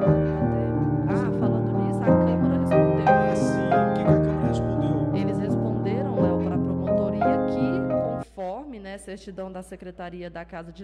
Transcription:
<<
  \new Staff \with { instrumentName = "Felt piano" } { \time 6/8 \key f \dorian \tempo 4. = 59 << { d''4 r2 | c''4 ees''8 g''4 f''8 | ees''2 r4 | c''4 ees''8 f''4 ees''8 | } \\ { g'4 r2 | ees'4 g'8 c''4 aes'8 | g'2 r4 | <ees' aes'>4. <aes' c''>4. | } >> }
  \new Staff \with { instrumentName = "Felt piano" } { \clef bass \time 6/8 \key f \dorian ees,8 bes,8 d8 g8 bes,8 g8 | f,8 c8 ees8 aes8 c8 aes8 | ees,8 bes,8 d8 g8 bes,8 g8 | f,8 c8 aes8 c'8 c8 c'8 | }
>>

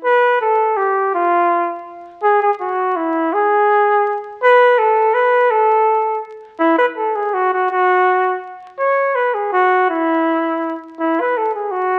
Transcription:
\new Staff \with { instrumentName = "Flugelhorn" } { \time 3/4 \key a \major \tempo 4 = 165 b'4 a'4 g'4 | f'2 r4 | gis'8 gis'8 fis'4 e'4 | gis'2~ gis'8 r8 |
b'4 a'4 b'4 | a'2 r4 | e'8 b'8 a'8 gis'8 fis'8 fis'8 | fis'2 r4 |
cis''4 b'8 gis'8 fis'4 | e'2~ e'8 r8 | e'8 b'8 a'8 gis'8 fis'4 | }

